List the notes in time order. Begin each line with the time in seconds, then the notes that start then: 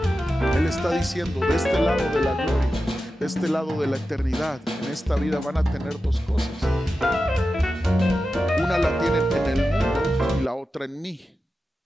0.02 F2 G4, hi-hat pedal, ride
0.11 D2
0.18 A#1 F4, ride
0.26 C2 E4, ride
0.40 A#3 C4 D4 E4 G4
0.51 E2 F#4, hi-hat pedal, ride
0.67 E4, ride
0.75 F2, ride
0.79 F4
0.90 C4, muted upright bass stroke
0.99 G2, hi-hat pedal, ride
1.24 F2, ride
1.42 A4
1.48 E2 A3 C4 E4 F4 G4, hi-hat pedal, ride
1.52 B4
1.64 C#5, snare
1.73 B1 A3 B3 D4 F4 A4 D5, ride
1.88 B4, kick
1.98 A1 G4, hi-hat pedal, ride
2.13 A4, ride
2.22 E2 G#4, ride
2.38 C4
2.46 C2 G#3 C4 D4 E4 G#4, hi-hat pedal, ride
2.62 ride
2.72 A1, snare
2.87 snare
2.97 snare, hi-hat pedal
3.21 high tom
3.36 high tom
3.45 snare, hi-hat pedal
3.69 floor tom
3.84 floor tom
3.94 snare, hi-hat pedal
4.18 kick
4.33 snare
4.42 hi-hat pedal
4.67 snare
4.81 snare
4.92 hi-hat pedal
5.06 kick
5.17 high tom
5.32 high tom
5.41 hi-hat pedal
5.55 kick
5.66 floor tom
5.80 floor tom
5.90 hi-hat pedal
6.04 kick
6.14 snare
6.28 kick
6.38 snare, hi-hat pedal
6.52 snare
6.62 C2 C4 E4 G4 A4 B4, kick, crash
6.86 E2, hi-hat pedal, ride
6.93 C2
7.01 A1 C4 E4 G4 A4 B4 F5, ride
7.10 G2, snare, ride
7.14 E5
7.26 C5, kick
7.34 F2 A4, hi-hat pedal, ride
7.54 E4
7.59 D#2, ride
7.63 F#4
7.74 snare
7.84 F#2 C#4 D#4 F4 F#4 A#4, hi-hat pedal, ride
7.99 C5, snare, ride
8.09 G#2 A#4, ride
8.25 C5
8.33 F2 C4 D#4 F4 F#4 A#4 D5, hi-hat pedal, ride
8.48 D#5, ride
8.57 C#2 F5, ride
8.74 D#5
8.82 D#2 C#4 D#4 F4 G#4 A#4 C5, hi-hat pedal, ride
8.99 A#4
9.06 A#1, ride
9.20 ride
9.30 G#1 C#4 D#4 F4 G#4 C#5, hi-hat pedal, ride
9.45 kick, ride
9.55 G1 D5, ride
9.72 E5
9.80 A#1 A#3 D4 F4 G4 A4 C5, hi-hat pedal, ride
9.95 A#4, ride
10.04 C2, ride
10.12 snare
10.19 A#3 C#4 E4 G4 C5, snare
10.29 C#2, hi-hat pedal, ride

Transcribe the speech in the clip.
Él está diciendo, de este lado de la gloria, de este lado de la eternidad, en esta vida van a tener dos cosas. Una la tienen en el mundo y la otra en mí.